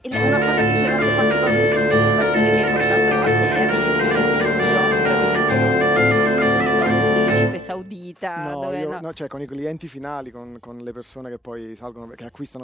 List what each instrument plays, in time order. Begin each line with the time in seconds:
0.11 steel-string acoustic guitar D2 A2 D3 A3 D4 F4, bagpipes D2 D3 A4
0.27 steel-string acoustic guitar D3 A3 D4 F4
0.41 steel-string acoustic guitar D3 A3 D4 F4, bagpipes A#4
0.57 steel-string acoustic guitar D2 A2 D3 A3 D4 F4, bagpipes A4
0.73 steel-string acoustic guitar D3 A3 D4 F4
0.87 steel-string acoustic guitar D3 A3 D4 F4, bagpipes C5
0.98 steel-string acoustic guitar D2 A2 D3 A3 D4, bagpipes D5 F5
1.02 steel-string acoustic guitar F4
1.18 steel-string acoustic guitar D3 A3 D4 F4
1.31 steel-string acoustic guitar A3 D4 F4, bagpipes A#4
1.46 steel-string acoustic guitar D2 A2 D3 A3 D4 F4, bagpipes A4
1.62 steel-string acoustic guitar D3 A3 D4 F4
1.72 steel-string acoustic guitar F4, bagpipes C5 D5
1.78 steel-string acoustic guitar D3 A3 D4
1.91 steel-string acoustic guitar D2 A2 D3 A3 D4 F4, bagpipes D5
2.06 steel-string acoustic guitar D3 A3 D4 F4
2.21 steel-string acoustic guitar D3 A3 D4 F4, bagpipes A#4
2.34 steel-string acoustic guitar D2 A2 D3 A3 D4 F4, bagpipes A4
2.50 steel-string acoustic guitar D3 A3 D4 F4
2.63 steel-string acoustic guitar D4 F4, bagpipes A#4
2.67 steel-string acoustic guitar D3 A3, bagpipes A4
2.76 steel-string acoustic guitar D2, bagpipes A4 C5
2.80 steel-string acoustic guitar A2 D3 A3 D4 F4
2.95 steel-string acoustic guitar D3 A3 D4 F4
3.11 steel-string acoustic guitar D3 A3 D4 F4, bagpipes G4
3.22 steel-string acoustic guitar A2 D3 A3 D4 F4, bagpipes C5
3.27 steel-string acoustic guitar D2, bagpipes A4
3.43 steel-string acoustic guitar D3 A3 D4 F4
3.52 bagpipes A4 C5
3.56 steel-string acoustic guitar D3 A3 D4 F4
3.69 steel-string acoustic guitar G3 A#3 D4 G4, bagpipes A#4
3.87 steel-string acoustic guitar A#3 D4 G4
4.00 steel-string acoustic guitar G3 A#3 D4 G4, bagpipes C5
4.11 bagpipes D5
4.15 steel-string acoustic guitar G3 A#3 D4 G4, bagpipes A#4
4.32 steel-string acoustic guitar G3 A#3 D4 G4
4.41 bagpipes D5
4.45 steel-string acoustic guitar A#3 D4 G4, bagpipes C5
4.59 steel-string acoustic guitar G3 A#3 D4 G4, bagpipes D5
4.76 steel-string acoustic guitar A#3 D4 G4
4.91 steel-string acoustic guitar G3 A#3 D4 G4, bagpipes C5
5.05 steel-string acoustic guitar G3 A#3 D4 G4, bagpipes A#4
5.21 steel-string acoustic guitar G3 A#3 D4 G4
5.35 steel-string acoustic guitar A#3 D4 G4, bagpipes D5
5.49 steel-string acoustic guitar D2 A2 D3 A3 C4 F4, bagpipes C5
5.65 steel-string acoustic guitar D3 A3 C4 F4
5.81 steel-string acoustic guitar D3 A3 C4 F4, bagpipes D5
5.96 steel-string acoustic guitar D2 A2 D3 A3 C4 F4, bagpipes F5
6.11 steel-string acoustic guitar D3 A3 C4 F4, bagpipes D5
6.26 steel-string acoustic guitar D3 A3 C4 F4, bagpipes C5
6.38 steel-string acoustic guitar D2 A2 D3, bagpipes D5 F5
6.42 steel-string acoustic guitar A3 C4 F4
6.56 steel-string acoustic guitar D3 A3 C4 F4
6.60 bagpipes E5
6.66 bagpipes D5
6.70 steel-string acoustic guitar D3 A3 C4 F4
6.82 steel-string acoustic guitar D3 A3 C4 F4, bagpipes C5 F5
6.86 steel-string acoustic guitar D2 A2, bagpipes D5
7.00 steel-string acoustic guitar D3 A3 C4 F4
7.15 steel-string acoustic guitar D3 A3 C4 F4
7.28 steel-string acoustic guitar D2 A2 D3 A3 C4 F4, bagpipes A4